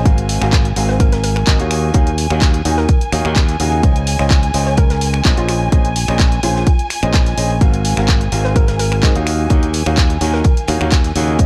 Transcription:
0.05 fingered electric bass G#1, grand piano G#2 C4 F#4 A#4 F5, violin section G#5, kick, closed hi-hat, ride
0.18 closed hi-hat, ride
0.29 open hi-hat, ride
0.41 fingered electric bass G#1, grand piano G#2 C4 F#4 A#4 F5, finger snap, snare
0.52 kick, snare, clap, closed hi-hat, ride
0.65 closed hi-hat
0.76 fingered electric bass G#1, grand piano G#2 C4 F#4 A#4 F5, open hi-hat, ride
0.89 synth pluck C5, snare
1.00 synth pluck A#4, kick, closed hi-hat, ride
1.12 synth pluck A#4, snare, closed hi-hat
1.24 synth pluck A#4, open hi-hat, ride
1.36 synth pluck A#4, finger snap
1.47 fingered electric bass G#1, grand piano C4 F#4 A#4 D#5, kick, snare, clap, closed hi-hat, ride
1.60 fingered electric bass D#2, grand piano D#3 D#4 F#4 C#5 F5, closed hi-hat
1.71 finger snap, open hi-hat, ride
1.94 fingered electric bass D#2, grand piano D#3 D#4 F#4 C#5 F5, kick, closed hi-hat, ride
2.07 closed hi-hat
2.18 open hi-hat, ride
2.30 fingered electric bass D#2, grand piano D#3 D#4 F#4 C#5 F5, finger snap
2.42 kick, snare, clap, closed hi-hat, ride
2.54 closed hi-hat
2.65 fingered electric bass D#2, grand piano D#3 D#4 F#4 C#5 G#5, open hi-hat, ride
2.77 synth pluck A#4, snare
2.88 kick, closed hi-hat, ride
3.01 closed hi-hat
3.12 fingered electric bass D#2, grand piano D#3 D#4 F#4 C#5 F5, finger snap, open hi-hat, ride
3.25 fingered electric bass D#2, grand piano D#3 D#4 F#4 C#5 F5, finger snap
3.36 kick, snare, clap, closed hi-hat, ride
3.48 snare, closed hi-hat
3.60 fingered electric bass D#2, grand piano C#3 D#4 F#4 C#5 F5, open hi-hat, ride
3.72 ride
3.83 fingered electric bass C#2, grand piano C#3 C#4 F4 C5 D#5, kick, closed hi-hat, ride
3.95 closed hi-hat, ride
4.07 open hi-hat, ride
4.19 fingered electric bass C#2, grand piano C#3 C#4 F4 C5 D#5, finger snap, snare
4.30 kick, snare, clap, closed hi-hat, ride
4.43 closed hi-hat
4.54 fingered electric bass C#2, grand piano C#3 C#4 F4 C5 D#5, open hi-hat, ride
4.67 synth pluck C#5, snare
4.77 synth pluck A#4, kick, closed hi-hat, ride
4.90 synth pluck A#4, snare, closed hi-hat
5.01 open hi-hat, ride
5.14 finger snap
5.25 fingered electric bass A#1, grand piano A#2 C#4 F4 C5 D#5, kick, snare, clap, closed hi-hat, ride
5.37 fingered electric bass A#1, grand piano A#2 C#4 G#4 C5 D#5, synth pluck F4, closed hi-hat
5.49 synth pluck F4, finger snap, open hi-hat, ride
5.72 fingered electric bass A#1, grand piano A#2 C#4 G#4 C5 D#5, kick, closed hi-hat, ride
5.85 closed hi-hat
5.96 open hi-hat, ride
6.08 fingered electric bass A#1, grand piano A#2 C#4 G#4 C5 D#5, finger snap
6.19 kick, snare, clap, closed hi-hat, ride
6.32 closed hi-hat
6.43 fingered electric bass A#1, grand piano A#2 C#4 G#4 C5 G#5, synth pluck F4, open hi-hat, ride
6.56 snare
6.67 kick, closed hi-hat, ride
6.79 closed hi-hat
6.90 finger snap, open hi-hat, ride
7.03 fingered electric bass A#1, grand piano A#2 C#4 G#4 C5 D#5, finger snap, closed hi-hat
7.13 kick, snare, clap, closed hi-hat, ride
7.26 snare, closed hi-hat
7.38 fingered electric bass A#1, grand piano C#4 G#4 C5 D#5, open hi-hat, ride
7.50 ride
7.61 fingered electric bass G#1, grand piano G#2 C4 F#4 A#4 F5, kick, closed hi-hat, ride
7.74 closed hi-hat, ride
7.85 open hi-hat, ride
7.97 fingered electric bass G#1, grand piano G#2 C4 F#4 A#4 F5, finger snap, snare
8.08 kick, snare, clap, closed hi-hat, ride
8.21 closed hi-hat
8.32 fingered electric bass G#1, grand piano G#2 C4 F#4 A#4 F5, open hi-hat, ride
8.44 synth pluck C5, snare
8.56 synth pluck A#4, kick, closed hi-hat, ride
8.68 synth pluck A#4, snare, closed hi-hat
8.79 synth pluck A#4, open hi-hat, ride
8.92 synth pluck A#4, finger snap
9.03 fingered electric bass G#2, grand piano C4 F#4 A#4 D#5, kick, snare, clap, closed hi-hat, ride
9.15 fingered electric bass D#2, grand piano D#3 D#4 F#4 C#5 F5, closed hi-hat
9.27 finger snap, open hi-hat, ride
9.50 fingered electric bass D#2, grand piano D#3 D#4 F#4 C#5 F5, kick, closed hi-hat, ride
9.63 closed hi-hat
9.73 open hi-hat, ride
9.86 fingered electric bass D#2, grand piano D#3 D#4 F#4 C#5 F5, finger snap
9.97 kick, snare, clap, closed hi-hat, ride
10.10 closed hi-hat
10.21 fingered electric bass D#2, grand piano D#3 D#4 F#4 C#5 G#5, open hi-hat, ride
10.34 synth pluck A#4, snare
10.44 kick, closed hi-hat, ride
10.57 closed hi-hat
10.68 fingered electric bass D#2, grand piano D#3 D#4 F#4 C#5 F5, finger snap, open hi-hat, ride
10.81 fingered electric bass D#2, grand piano D#3 D#4 F#4 C#5 F5, finger snap
10.91 kick, snare, clap, closed hi-hat, ride
11.04 snare, closed hi-hat
11.15 fingered electric bass D#2, grand piano C#3 D#4 F#4 C#5 F5, open hi-hat, ride
11.28 ride
11.39 fingered electric bass C#2, grand piano C#3 C#4 C5 D#5, kick, closed hi-hat, ride

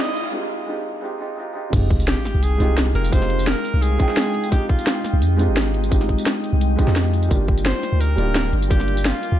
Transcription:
Already playing: ambient pad G#3 D#4 F5 G5, felt piano G#3 C4 D#4 F4 G4 G5, riser
0.00 alto saxophone D#5
0.16 closed hi-hat, tambourine
0.31 felt piano G#3 C4 D#4 F4
0.36 felt piano G4
0.66 felt piano G#3 C4 D#4 F4
0.71 felt piano G4
1.00 felt piano G#3 C4 D#4 F4
1.05 felt piano G4
1.18 felt piano G#3 C4 D#4 F4
1.23 felt piano G4
1.35 felt piano G#3 C4 D#4 F4
1.41 felt piano G4
1.53 felt piano G#3 C4 D#4 F4
1.58 felt piano G4
1.70 808-style bass F1, felt piano G#3 C4 D#4, ambient pad G#3 D#4 F5 G5, kick, closed hi-hat, crash, tambourine, sub drop
1.74 felt piano F4 G4
1.90 kick, closed hi-hat
2.00 tambourine
2.08 alto saxophone G4, snare, closed hi-hat, tambourine
2.25 snare, closed hi-hat, tambourine
2.35 808-style bass C2
2.43 alto saxophone G#4, closed hi-hat, tambourine
2.57 808-style bass C2, felt piano G#3 C4 D#4 F4, closed hi-hat, tambourine
2.63 felt piano G4
2.78 snare, closed hi-hat, tambourine
2.95 808-style bass F1, alto saxophone A#4, closed hi-hat
3.05 tambourine
3.10 felt piano G#3 C4 D#4 F4, alto saxophone C5, kick, closed hi-hat, tambourine
3.15 felt piano G4
3.22 snare
3.30 closed hi-hat
3.39 tambourine
3.47 alto saxophone A#4, snare, closed hi-hat, tambourine
3.65 closed hi-hat, tambourine
3.74 808-style bass C2
3.82 alto saxophone G#4, closed hi-hat, tambourine
3.97 felt piano G#3 C4 D#4 F4, kick, closed hi-hat, tambourine
4.02 felt piano G5
4.09 snare
4.17 snare, closed hi-hat, tambourine
4.34 closed hi-hat
4.44 tambourine
4.49 felt piano G#3 C4 D#4 F4, alto saxophone G4, ambient pad D#5, kick, closed hi-hat, tambourine
4.54 felt piano G4
4.69 alto saxophone F4, kick, closed hi-hat
4.79 tambourine
4.87 snare, closed hi-hat, tambourine
5.04 snare, closed hi-hat, tambourine
5.13 808-style bass C2
5.21 808-style bass F2, closed hi-hat, tambourine
5.37 felt piano G#3 C4 D#4 F4, closed hi-hat, tambourine
5.42 felt piano G4
5.48 808-style bass G#1
5.57 snare, closed hi-hat, tambourine
5.74 closed hi-hat
5.84 tambourine
5.89 felt piano G#3 C4 D#4 F4, kick, closed hi-hat, tambourine
5.94 felt piano G4
6.01 snare
6.09 kick, closed hi-hat
6.18 tambourine
6.26 snare, closed hi-hat, tambourine
6.44 closed hi-hat, tambourine
6.53 808-style bass C2
6.61 closed hi-hat, tambourine
6.76 felt piano G#3 C4 D#4 F4, kick, closed hi-hat, tambourine
6.81 felt piano G4
6.88 808-style bass F2, snare
6.96 snare, closed hi-hat, tambourine
7.13 closed hi-hat, tambourine
7.23 tambourine
7.28 808-style bass G1, felt piano G3 A#3 D4 F4, ambient pad F4 A#4 D5, kick, closed hi-hat, tambourine
7.33 felt piano G4
7.48 kick, closed hi-hat
7.58 tambourine
7.66 alto saxophone C5, snare, closed hi-hat, tambourine
7.83 snare, closed hi-hat, tambourine
7.93 808-style bass D2
8.01 alto saxophone A#4, closed hi-hat, tambourine
8.15 808-style bass D1, felt piano G3 A#3 D4 F4, closed hi-hat, tambourine
8.21 felt piano G4
8.36 snare, closed hi-hat, tambourine
8.53 808-style bass G1, closed hi-hat
8.62 tambourine
8.68 felt piano G3 A#3 D4 F4, alto saxophone G4, kick, closed hi-hat, tambourine
8.73 felt piano G4
8.80 snare
8.88 closed hi-hat
8.97 tambourine
9.05 alto saxophone F4, snare, closed hi-hat, tambourine
9.23 closed hi-hat, tambourine
9.32 808-style bass D2

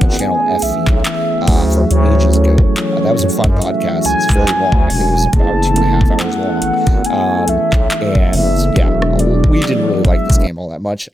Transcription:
Already playing: analog synth pad E3 A3 B3 G#4, tine electric piano A3 B3 C#4 E4 G#4 B4, soft synth lead F#5
0.01 fm bass G#1, kick, closed hi-hat
0.19 soft synth lead G#5, closed hi-hat
0.62 fm bass B1, soft synth lead E5, closed hi-hat
0.87 fm bass B1, kick, clap
1.05 clap, closed hi-hat
1.47 fm bass D2, tine electric piano F#3 A3 C#4 E4 G#4, analog synth pad A3 C#4 F#4, kick, open hi-hat
1.91 fm bass D2, soft synth lead C#5, closed hi-hat
2.33 tine electric piano F#3 A3 C#4 E4 A4, soft synth lead C#5, closed hi-hat
2.58 kick
2.76 clap, closed hi-hat
3.19 fm bass F#2, closed hi-hat, open hi-hat
3.44 fm bass F#2, kick, closed hi-hat
3.56 soft synth lead D#5
3.62 soft synth lead E5, closed hi-hat
4.05 fm bass C#2, soft synth lead G#5, closed hi-hat
4.30 fm bass C#2, kick, clap
4.47 clap, closed hi-hat
4.72 fm bass D2, kick
4.90 fm bass E1, open hi-hat
5.32 fm bass F#1, analog synth pad E3 A3 B3 A4, tine electric piano A3 B3 C#4 E4 G#4, soft synth lead A5, kick, closed hi-hat
5.75 tine electric piano A3 B3 C#4 E4 A4, closed hi-hat
6.01 kick
6.19 soft synth lead F#5, clap, closed hi-hat
6.62 fm bass G#1, closed hi-hat, open hi-hat
6.87 fm bass G#1, kick, closed hi-hat
7.04 soft synth lead G#5, closed hi-hat
7.48 fm bass B1, soft synth lead E5, closed hi-hat
7.73 fm bass B1, kick, clap
7.90 clap, closed hi-hat
8.15 kick
8.33 fm bass F#1, soft synth lead E5, open hi-hat
8.75 fm bass E1, tine electric piano F#3 B3 D4 E4 G#4, analog synth pad G#3 D4 F#4, kick, closed hi-hat
9.02 cross-stick
9.18 tine electric piano F#3 B3 D4 E4 G#4, soft synth lead D5, closed hi-hat
9.44 kick
9.62 clap, closed hi-hat
10.05 fm bass E1, soft synth lead E5, kick, closed hi-hat
10.30 fm bass E1, kick, closed hi-hat

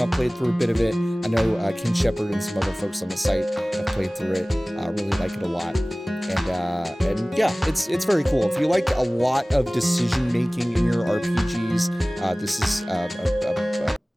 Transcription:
0.00 steel-string acoustic guitar F3
0.13 kick, clap, shaker
0.29 steel-string acoustic guitar F4, shaker
0.44 steel-string acoustic guitar F3
0.60 shaker
0.75 steel-string acoustic guitar C#4, kalimba F4, kick, shaker
0.92 steel-string acoustic guitar F3, shaker
1.23 steel-string acoustic guitar F4, shaker
1.38 steel-string acoustic guitar F3, kick, clap, shaker
1.69 steel-string acoustic guitar C#4
1.85 steel-string acoustic guitar F3, shaker
2.00 kalimba G#4, kick, shaker
2.16 steel-string acoustic guitar G#4, shaker
2.32 steel-string acoustic guitar G#3
2.47 shaker
2.62 steel-string acoustic guitar D#4, kick, clap, shaker
2.78 steel-string acoustic guitar G#3, shaker
3.10 steel-string acoustic guitar G#4, shaker
3.25 steel-string acoustic guitar G#3, kalimba C5, kick, shaker
3.42 shaker
3.47 shaker
3.52 shaker
3.57 steel-string acoustic guitar D#4, clap
3.72 steel-string acoustic guitar G#3, shaker
3.88 kick, clap, shaker
4.03 steel-string acoustic guitar G#4, shaker
4.20 steel-string acoustic guitar G#3
4.35 shaker
4.50 steel-string acoustic guitar E4, kalimba G#4, kick, shaker
4.66 steel-string acoustic guitar G#3, shaker
4.97 steel-string acoustic guitar G#4, shaker
5.12 steel-string acoustic guitar G#3, kick, clap, shaker
5.28 shaker
5.44 steel-string acoustic guitar E4
5.59 steel-string acoustic guitar G#3, shaker
5.74 kalimba F#4, kick, shaker
5.91 steel-string acoustic guitar G#4, shaker
6.07 steel-string acoustic guitar G#3
6.22 shaker
6.30 shaker
6.37 steel-string acoustic guitar E4, kick, clap, shaker
6.46 shaker
6.53 steel-string acoustic guitar G#3, shaker
6.85 steel-string acoustic guitar G#4, shaker
7.00 steel-string acoustic guitar F#3, kalimba G#4, kick, shaker
7.16 shaker
7.32 steel-string acoustic guitar C#4
7.47 steel-string acoustic guitar F#3, shaker
7.50 shaker
7.53 shaker
7.54 shaker
7.57 shaker
7.59 shaker
7.61 kick, clap, shaker
7.63 shaker
7.79 steel-string acoustic guitar D#4, shaker
7.94 steel-string acoustic guitar F#3
8.10 shaker
8.25 steel-string acoustic guitar C#4, kalimba C5, kick, shaker
8.41 steel-string acoustic guitar F#3, shaker
8.57 steel-string acoustic guitar D#4, clap
8.73 steel-string acoustic guitar C#4, shaker
8.88 steel-string acoustic guitar F#4, kick, clap, shaker
9.03 shaker
9.19 steel-string acoustic guitar D#4
9.34 steel-string acoustic guitar D#4, shaker
9.50 kalimba G#4, synth texture G#6, kick, shaker
9.66 steel-string acoustic guitar F4, shaker
9.82 steel-string acoustic guitar F3
9.98 shaker
10.13 steel-string acoustic guitar C#4, kick, clap, shaker
10.29 steel-string acoustic guitar F3, shaker
10.60 steel-string acoustic guitar F4, shaker
10.75 steel-string acoustic guitar F3, kalimba F4, kick, shaker
10.92 shaker
11.07 steel-string acoustic guitar C#4
11.22 steel-string acoustic guitar F3, shaker
11.38 kick, clap, shaker
11.54 steel-string acoustic guitar F4, shaker
11.70 steel-string acoustic guitar F3
12.00 steel-string acoustic guitar D#4, kalimba G#4, kick, shaker
12.16 steel-string acoustic guitar G#3, shaker
12.47 steel-string acoustic guitar G#4, shaker
12.63 steel-string acoustic guitar G#3, kick, clap, shaker
12.78 shaker
12.94 steel-string acoustic guitar D#4
13.10 steel-string acoustic guitar G#3, shaker
13.25 kalimba C5, kick, shaker
13.41 steel-string acoustic guitar G#4, shaker
13.57 steel-string acoustic guitar G#3, clap
13.73 shaker
13.88 steel-string acoustic guitar D#4, kick, clap, shaker

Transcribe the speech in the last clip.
I played through a bit of it. I know uh, Ken Shepard and some other folks on the site have played through it. I really like it a lot and uh, and yeah, it's it's very cool. If you like a lot of decision making in your RPGs, uh, this is a, a, a,